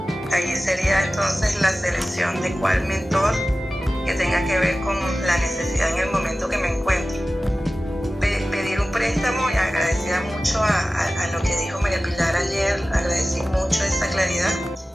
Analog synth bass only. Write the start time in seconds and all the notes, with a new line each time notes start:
0.08 C2
0.46 C2
0.84 D2
1.97 F2
2.74 D2
3.11 A2
3.49 G#1
3.87 A1
5.00 B1
5.76 A1
6.13 G1
6.51 G1
6.89 E1
8.03 G1
8.79 E1
9.16 B1
9.54 C#2
9.92 D2
11.06 E2
11.82 D2
12.20 C2
12.57 C2
12.95 D2
14.09 F2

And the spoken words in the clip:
Ahí sería entonces la selección de cuál mentor que tenga que ver con la necesidad en el momento que me encuentro. Pedir un préstamo y agradecida mucho a, lo que dijo María Pilar ayer, agradecí mucho esa claridad.